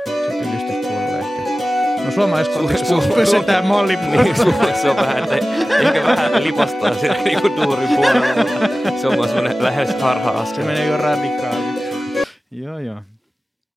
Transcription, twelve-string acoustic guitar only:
X:1
M:4/4
L:1/8
Q:"Swing" 1/4=157
K:Bm
V:1 name="Twelve-string acoustic guitar"
[B,DFB] [DFB] [B,DFB] [DFB] [B,DFB] [DFB] [B,DFB] [DFB] | [B,DFB] [DFB] [B,DFB] [DFB] [B,DFB] [DFB] [B,DFB] [DFB] | [A,CEB] [CEB] [A,CEB] [CEB] [A,CEB] [CEB] [A,CEB] [CEB] | [A,CEB] [CEB] [A,CEB] [CEB] [A,CEB] [CEB] [A,CEB] [CEB] |
[B,DFB] [DFB] [B,DFB] [DFB] [B,DFB] [DFB] [B,DFB] [DFB] | [B,DFB] [DFB] [B,DFB] [DFB] [B,DFB] [DFB] [B,DFB] [DFB] | [A,CEB] [CEB] [A,CEB] [CEB] [A,CEB] [CEB] [A,CEB] [CEB] | [B,DFB] [DFB] [B,DFB] [DFB] [B,DFB] [DFB] [B,DFB] [DFB] |]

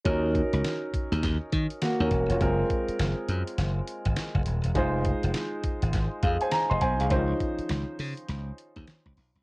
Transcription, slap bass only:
X:1
M:4/4
L:1/16
Q:"Swing 16ths" 1/4=102
K:Ebdor
V:1 name="Slap bass" clef=bass
E,,3 D,, z3 E,, E,, z E, z2 E,, _F,,, =F,,, | G,,,2 z2 G,,, z G,, z G,,,2 z A,,, z G,,, E,,, _F,,, | F,,,3 F,,, z3 A,,, A,,, z F,, z2 F,,, _C,, =C,, | D,,2 z2 D,, z D, z D,,2 z E,, z D,, _C,, =C,, |]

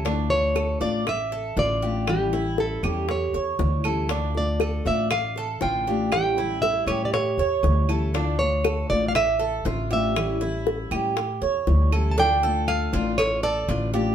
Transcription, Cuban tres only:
X:1
M:4/4
L:1/8
Q:1/4=119
K:Dm
V:1 name="Cuban tres"
D2 A d2 A F G- | G E2 G2 ^c2 A | D2 A d2 A F G- | G E2 G2 ^c2 A |
D2 A d2 A F G- | G E2 G2 ^c2 A | D A2 F2 A F G |]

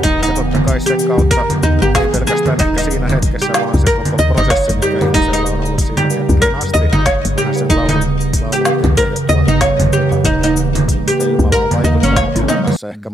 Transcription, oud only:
X:1
M:4/4
L:1/16
Q:"Swing 16ths" 1/4=94
K:none
V:1 name="Oud"
_E E z3 G3 _B z E G _A z A z | _E E z3 G3 _B z _e E _d z G2 | _E E z3 G3 _B z _e E _d z G2 | _E E z3 G3 _B z _e E _d z G2 |
_E E z3 G3 _B z E _D _d z E z |]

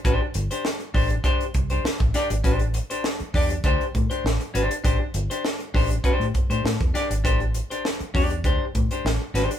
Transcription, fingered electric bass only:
X:1
M:4/4
L:1/16
Q:1/4=100
K:Am
V:1 name="Fingered electric bass" clef=bass
A,,, z G,,, z3 A,,,2 z2 C,,2 z A,,, z ^G,,, | A,,,3 z3 E,,2 D,, z A,, z A,,, z ^G,,, z | A,,, z G,,, z3 A,,,2 z A,, z A,, A,, E,, z ^G,,, | A,,,3 z3 E,,2 D,, z A,, z A,,, z ^G,,, z |]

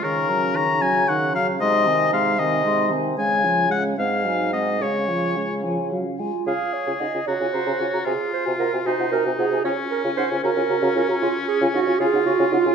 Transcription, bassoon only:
X:1
M:6/8
L:1/16
Q:3/8=76
K:Db
V:1 name="Bassoon" clef=bass
D,12 | C,12 | D,6 A,,6 | D,8- D,2 z2 |
D, z2 D, D, D, D, D, D, D, D, D, | C, z2 C, C, C, C, C, C, C, C, C, | D, z2 D, D, D, D, D, D, D, D, D, | D, z2 D, D, D, D, D, D, D, D, D, |]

